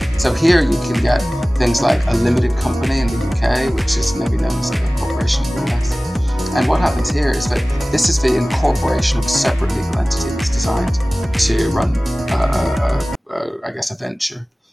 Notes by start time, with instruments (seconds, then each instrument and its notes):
Already playing: violin section B3 A#5 D#6, analog polysynth B3 C#4 D#4 F#4
0.01 kick, clap, closed hi-hat, tambourine
0.14 analog synth bass C#2, closed hi-hat, tambourine
0.24 clean electric guitar C#4 E4 B4, violin section C#5 C#6, open hi-hat, tambourine
0.37 analog synth bass B2, tambourine
0.48 analog synth bass C#2, analog polysynth B3 E4 G#4 D#5, kick, closed hi-hat, tambourine
0.60 clean electric guitar C#4 E4 B4, closed hi-hat, tambourine
0.72 analog synth bass B2, open hi-hat, tambourine
0.84 analog polysynth B3 E4 D#5 A#5, tambourine
0.96 analog synth bass C#3, kick, clap, closed hi-hat, tambourine
1.08 closed hi-hat, tambourine
1.19 analog synth bass E2, open hi-hat, tambourine
1.32 analog synth bass C#2, cross-stick, tambourine
1.42 analog synth bass C#3, clean electric guitar C#4 E4 G#4, kick, closed hi-hat, tambourine
1.56 analog synth bass C#3, cross-stick, closed hi-hat, tambourine
1.66 open hi-hat, tambourine
1.78 analog synth bass C#3, clean electric guitar C#4 E4 B4, tambourine
1.90 kick, clap, closed hi-hat, tambourine
2.03 analog synth bass F#2, closed hi-hat, tambourine
2.13 clean electric guitar E4 F#4 A#4, violin section A#4 F#5, open hi-hat, tambourine
2.26 analog synth bass E2, tambourine
2.37 analog synth bass F#2, analog polysynth A#3 C#4 E4 G#4, kick, closed hi-hat, tambourine
2.49 analog synth bass E2, clean electric guitar E4 F#4 A#4, closed hi-hat, tambourine
2.61 analog synth bass E2, open hi-hat, tambourine
2.73 analog polysynth A#3 C#4 E4 A#4, closed hi-hat, tambourine
2.85 analog synth bass F#1, kick, clap, closed hi-hat, tambourine
2.97 closed hi-hat, tambourine
3.08 analog synth bass A#2, kick, open hi-hat, tambourine
3.21 analog synth bass F#2, cross-stick, tambourine
3.31 clean electric guitar E4 F#4 C#5, kick, closed hi-hat, tambourine
3.44 analog synth bass F#1, closed hi-hat, tambourine
3.55 open hi-hat, tambourine
3.67 analog synth bass F#1, clean electric guitar E4 F#4 A#4, kick, tambourine
3.79 kick, clap, closed hi-hat, tambourine
3.92 closed hi-hat, tambourine
4.02 analog synth bass F#1, muted clean electric guitar stroke, open hi-hat, tambourine
4.15 tambourine
4.25 analog synth bass C#2, analog polysynth B3 E4 G#4 D#5, violin section C#5, muted clean electric guitar stroke, kick, closed hi-hat, tambourine
4.38 clean electric guitar C#4 E4 B4, closed hi-hat, tambourine
4.50 analog synth bass B2, open hi-hat, tambourine
4.62 analog polysynth B3 E4 D#5 A#5, tambourine
4.74 analog synth bass C#3, kick, clap, closed hi-hat, tambourine
4.86 closed hi-hat, tambourine
4.97 analog synth bass E2, open hi-hat, tambourine
5.10 analog synth bass C#2, cross-stick, tambourine
5.20 analog synth bass C#3, clean electric guitar C#4 E4 B4, kick, closed hi-hat, tambourine
5.33 analog synth bass C#3, cross-stick, closed hi-hat, tambourine
5.44 open hi-hat, tambourine
5.56 analog synth bass C#3, clean electric guitar C#4 E4 B4, tambourine
5.68 kick, clap, closed hi-hat, tambourine
5.81 analog synth bass B1, closed hi-hat, tambourine
5.91 clean electric guitar B3 D#4 A#4, violin section B3 A#5 D#6, open hi-hat, tambourine
6.04 analog synth bass F#2, tambourine
6.15 analog synth bass B1, analog polysynth C#4 D#4 F#4 A#4, kick, closed hi-hat, tambourine
6.27 analog synth bass F#2, clean electric guitar B3 D#4 B4, closed hi-hat, tambourine
6.39 analog synth bass F#2, open hi-hat, tambourine
6.51 analog polysynth B3 C#4 D#4 F#4, closed hi-hat, tambourine
6.63 analog synth bass B2, kick, clap, closed hi-hat, tambourine
6.75 closed hi-hat, tambourine
6.86 analog synth bass D#2, kick, open hi-hat, tambourine
6.99 analog synth bass B1, cross-stick, tambourine
7.09 clean electric guitar B3 D#4 A#4, kick, closed hi-hat, tambourine
7.22 analog synth bass B2, closed hi-hat, tambourine
7.33 open hi-hat, tambourine
7.45 analog synth bass B2, clean electric guitar B3 D#4 F#4, kick, tambourine
7.57 kick, clap, closed hi-hat, tambourine
7.70 analog synth bass C#2, closed hi-hat, tambourine
7.80 violin section B3 C#6, clean electric guitar C#4 E4 B4, open hi-hat, tambourine
7.93 analog synth bass B2, tambourine
8.04 analog synth bass C#2, analog polysynth B3 E4 G#4 D#5, kick, closed hi-hat, tambourine
8.16 clean electric guitar C#4 E4 B4, closed hi-hat, tambourine
8.28 analog synth bass B2, open hi-hat, tambourine
8.40 analog polysynth B3 E4 D#5 A#5, tambourine
8.52 analog synth bass C#3, kick, clap, closed hi-hat, tambourine
8.64 closed hi-hat, tambourine
8.75 analog synth bass E2, open hi-hat, tambourine
8.88 analog synth bass C#2, cross-stick, tambourine
8.98 analog synth bass C#3, clean electric guitar C#4 E4 B4, kick, closed hi-hat, tambourine
9.11 analog synth bass C#3, cross-stick, closed hi-hat, tambourine
9.22 open hi-hat, tambourine
9.34 analog synth bass C#3, clean electric guitar C#4 E4 F#4, tambourine
9.46 kick, clap, closed hi-hat, tambourine
9.59 analog synth bass F#2, closed hi-hat, tambourine
9.69 clean electric guitar E4 F#4 A#4, violin section F#4 A#5, open hi-hat, tambourine
9.82 analog synth bass E2, tambourine
9.93 analog synth bass F#2, analog polysynth A#3 C#4 E4 G#4, kick, closed hi-hat, tambourine
10.05 analog synth bass E2, clean electric guitar E4 F#4 C#5, closed hi-hat, tambourine
10.17 analog synth bass E2, open hi-hat, tambourine
10.29 analog polysynth A#3 C#4 E4 A#4, closed hi-hat, tambourine
10.40 analog synth bass F#1, kick, clap, closed hi-hat, tambourine
10.53 closed hi-hat, tambourine
10.64 analog synth bass A#2, kick, open hi-hat, tambourine
10.77 analog synth bass F#2, cross-stick, closed hi-hat, tambourine
10.87 clean electric guitar E4 F#4 A#4, kick, closed hi-hat, tambourine
11.00 analog synth bass F#1, cross-stick, closed hi-hat, tambourine
11.11 analog synth bass F#1, open hi-hat, tambourine
11.23 clean electric guitar E4 F#4 A#4, kick, closed hi-hat
11.35 kick, clap, closed hi-hat, tambourine
11.48 closed hi-hat, tambourine
11.58 analog synth bass E2, muted clean electric guitar stroke, open hi-hat, tambourine
11.71 analog synth bass F#1, closed hi-hat, tambourine
11.81 analog synth bass C#2, analog polysynth B3 E4 G#4 D#5, violin section C#5, muted clean electric guitar stroke, kick, closed hi-hat, tambourine
11.94 clean electric guitar C#4 E4 C#5, closed hi-hat, tambourine, low conga, shaker
12.06 analog synth bass B2, open hi-hat, tambourine, shaker
12.18 analog polysynth B3 E4 D#5 A#5, tambourine, low conga, shaker
12.29 analog synth bass C#3, kick, clap, closed hi-hat, tambourine, shaker
12.42 closed hi-hat, tambourine, shaker
12.53 analog synth bass E2, open hi-hat, tambourine, shaker
12.66 analog synth bass C#2, trumpet section B4, cross-stick, tambourine
12.76 analog synth bass C#3, clean electric guitar C#4 E4 B4, kick, closed hi-hat, tambourine
12.89 analog synth bass C#3, cross-stick, closed hi-hat, tambourine, high conga, shaker
13.00 open hi-hat, tambourine, low conga, shaker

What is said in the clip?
So here you can get things like a limited company in the UK, which is maybe known as a corporation in the US. And what happens here is that this is the incorporation of a separate legal entity that's designed to run, a, a, a, I guess, a venture.